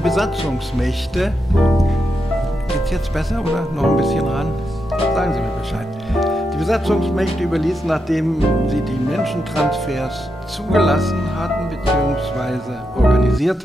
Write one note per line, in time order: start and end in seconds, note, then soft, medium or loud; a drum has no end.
0.00 0.72 G1 medium
0.00 1.51 G3 soft
0.00 1.53 A3 soft
0.00 1.53 D4 soft
0.00 1.50 E4 soft
0.00 1.51 G4 soft
0.00 0.03 A4 soft
0.00 1.52 A4 soft
0.00 1.55 B4 soft
0.00 1.55 C5 medium
0.04 1.13 E5 medium
0.38 brush sweep soft
0.38 snare soft
0.38 hi-hat pedal soft
0.76 1.12 C2 soft
1.13 1.49 B1 medium
1.13 snare soft
1.50 3.38 E1 medium
1.50 3.78 G3 soft
1.50 3.80 A#3 soft
1.50 brush sweep soft
1.55 3.83 D4 soft
1.55 3.83 E4 soft
1.55 3.81 G4 soft
1.55 3.44 A#4 medium
1.55 2.27 D5 medium
2.31 2.66 E5 medium
2.69 3.47 C5 medium
2.69 brush sweep soft
2.69 snare soft
2.69 hi-hat pedal soft
3.43 3.81 A#4 medium
3.43 muted upright bass stroke soft
3.43 snare soft
3.80 5.67 A1 medium
3.80 6.10 G3 soft
3.80 6.10 A#3 soft
3.80 4.96 C#5 medium
3.80 brush sweep soft
3.84 6.12 C#4 soft
3.84 6.08 E4 soft
3.84 4.99 G4 medium
4.92 4.97 D#5 medium
4.98 6.09 G4 medium
4.98 6.09 C#5 soft
4.98 6.10 E5 medium
4.98 brush sweep soft
4.98 snare soft
4.98 hi-hat pedal soft
5.71 6.08 A2 medium
6.09 8.35 D2 medium
6.09 brush sweep soft
6.14 6.88 F4 medium
6.14 8.38 G4 medium
6.14 8.49 D5 medium
6.85 10.68 F3 soft
6.85 8.39 G3 soft
6.85 10.70 C4 soft
6.89 8.40 F4 soft
7.26 brush sweep soft
7.26 snare soft
7.26 hi-hat pedal soft
8.39 10.65 A1 medium
8.39 10.70 G3 soft
8.39 10.68 A3 soft
8.39 10.66 D4 soft
8.39 10.66 F4 medium
8.39 brush sweep soft
8.39 snare soft
8.43 9.10 C5 medium
9.07 9.16 D5 medium
9.18 9.53 E5 medium
9.55 10.68 A4 medium
9.55 10.67 C5 medium
9.55 brush sweep soft
9.55 snare soft
9.55 hi-hat pedal soft
9.60 10.68 F5 medium
10.68 11.80 F#1 medium
10.68 12.98 F#3 soft
10.68 12.97 A3 soft
10.68 13.00 C#4 soft
10.68 brush sweep soft
10.74 13.01 E4 medium
10.74 11.85 A4 medium
10.74 11.44 D#5 medium
11.50 11.88 E5 medium
11.84 12.95 A1 medium
11.84 12.96 A4 medium
11.84 12.96 C#5 medium
11.84 brush sweep soft
11.84 snare soft
11.84 hi-hat pedal soft
11.88 12.97 F#5 medium
12.95 13.40 B1 medium
12.95 13.40 G3 soft
12.95 13.40 A3 soft
13.00 13.40 D#4 soft
13.00 13.05 F#4 medium
13.00 13.40 A4 medium
13.00 brush sweep soft
13.04 13.40 F#4 soft
13.04 13.40 D#5 medium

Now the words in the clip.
Besatzungsmächte, geht es jetzt besser oder noch ein bisschen ran? Sagen Sie mir Bescheid. Die Besatzungsmächte überließen, nachdem sie die Menschentransfers zugelassen hatten bzw. organisiert